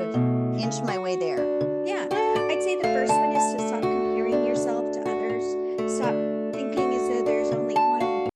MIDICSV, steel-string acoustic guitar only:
0, 0, Header, 1, 2, 480
1, 0, Start_track
1, 0, Key_signature, 2, "major"
1, 0, Tempo, 737101
1, 566, Time_signature, 4, 2, 24, 8
1, 5401, End_track
2, 0, Start_track
2, 0, Title_t, "Steel-string acoustic guitar"
2, 0, Program_c, 0, 25
2, 0, Note_on_c, 0, 57, 55
2, 0, Note_on_c, 0, 61, 55
2, 0, Note_on_c, 0, 64, 63
2, 91, Note_on_c, 0, 47, 57
2, 406, Note_off_c, 0, 47, 0
2, 409, Note_on_c, 0, 49, 58
2, 552, Note_off_c, 0, 57, 0
2, 554, Note_off_c, 0, 61, 0
2, 568, Note_off_c, 0, 49, 0
2, 569, Note_on_c, 0, 38, 75
2, 570, Note_off_c, 0, 64, 0
2, 572, Note_on_c, 0, 66, 62
2, 893, Note_on_c, 0, 62, 52
2, 1015, Note_off_c, 0, 38, 0
2, 1046, Note_on_c, 0, 50, 63
2, 1369, Note_off_c, 0, 66, 0
2, 1372, Note_on_c, 0, 66, 61
2, 1494, Note_off_c, 0, 50, 0
2, 1530, Note_on_c, 0, 45, 65
2, 1846, Note_on_c, 0, 57, 58
2, 1976, Note_off_c, 0, 45, 0
2, 2010, Note_off_c, 0, 62, 0
2, 2010, Note_on_c, 0, 50, 58
2, 2013, Note_on_c, 0, 62, 54
2, 2331, Note_off_c, 0, 57, 0
2, 2334, Note_on_c, 0, 57, 58
2, 2455, Note_off_c, 0, 50, 0
2, 2489, Note_on_c, 0, 38, 80
2, 2492, Note_off_c, 0, 66, 0
2, 2495, Note_on_c, 0, 66, 64
2, 2811, Note_off_c, 0, 62, 0
2, 2814, Note_on_c, 0, 62, 55
2, 2935, Note_off_c, 0, 38, 0
2, 2967, Note_on_c, 0, 50, 61
2, 3289, Note_off_c, 0, 66, 0
2, 3292, Note_on_c, 0, 66, 60
2, 3414, Note_off_c, 0, 50, 0
2, 3449, Note_on_c, 0, 45, 63
2, 3763, Note_off_c, 0, 57, 0
2, 3765, Note_on_c, 0, 57, 55
2, 3894, Note_off_c, 0, 45, 0
2, 3925, Note_on_c, 0, 50, 60
2, 3926, Note_off_c, 0, 62, 0
2, 3929, Note_on_c, 0, 62, 55
2, 4252, Note_off_c, 0, 57, 0
2, 4254, Note_on_c, 0, 57, 52
2, 4373, Note_off_c, 0, 50, 0
2, 4407, Note_on_c, 0, 38, 73
2, 4408, Note_off_c, 0, 66, 0
2, 4410, Note_on_c, 0, 66, 63
2, 4726, Note_off_c, 0, 62, 0
2, 4728, Note_on_c, 0, 62, 53
2, 4854, Note_off_c, 0, 38, 0
2, 4893, Note_on_c, 0, 50, 65
2, 5214, Note_off_c, 0, 66, 0
2, 5217, Note_on_c, 0, 66, 61
2, 5337, Note_off_c, 0, 50, 0
2, 5376, Note_on_c, 0, 45, 66
2, 5401, Note_off_c, 0, 45, 0
2, 5401, Note_off_c, 0, 57, 0
2, 5401, Note_off_c, 0, 62, 0
2, 5401, Note_off_c, 0, 66, 0
2, 5401, End_track
0, 0, End_of_file